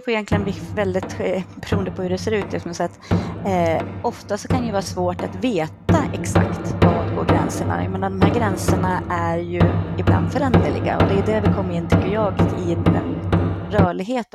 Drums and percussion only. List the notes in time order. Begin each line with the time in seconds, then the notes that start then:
0.32 frame drum
1.03 frame drum
1.72 frame drum
2.42 frame drum
3.11 frame drum
3.80 frame drum
4.50 frame drum
4.73 frame drum
5.19 frame drum
5.66 frame drum
5.89 frame drum
6.35 frame drum
6.59 frame drum
6.82 frame drum
7.29 frame drum
7.99 frame drum
8.22 frame drum
8.68 frame drum
9.38 frame drum
9.60 frame drum
10.07 frame drum
10.54 frame drum
10.77 frame drum
11.00 frame drum
11.23 frame drum
11.45 frame drum
11.92 frame drum
12.15 frame drum
12.39 frame drum
12.86 frame drum
13.32 frame drum
13.56 frame drum
13.78 frame drum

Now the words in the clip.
på egentligen väldigt eh, beroende på hur det ser ut. Liksom, så att, eh, ofta så kan det ju vara svårt att veta exakt vad går gränserna. Jag menar, de här gränserna är ju ibland föränderliga och det är där vi kommer in, tycker jag, i en, en, en, rörlighet